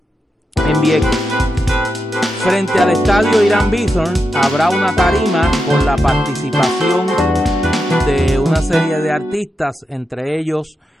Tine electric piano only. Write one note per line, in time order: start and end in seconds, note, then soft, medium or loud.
0.56 2.73 A2 medium
0.56 2.73 B3 medium
0.56 2.74 C4 medium
0.56 2.74 E4 medium
0.56 2.74 G4 medium
2.77 4.93 G2 medium
2.77 4.94 A3 medium
2.77 4.94 B3 medium
2.77 4.94 D4 medium
2.77 4.94 F#4 medium
4.97 7.14 A3 medium
4.97 7.14 C4 medium
4.97 7.14 E4 medium
4.97 6.60 F#4 medium
6.63 6.80 F#4 medium
6.81 7.07 A4 medium
7.08 7.18 F#4 medium
7.17 9.34 G3 medium
7.17 9.34 B3 medium
7.17 9.35 D4 medium
7.17 9.35 F#4 medium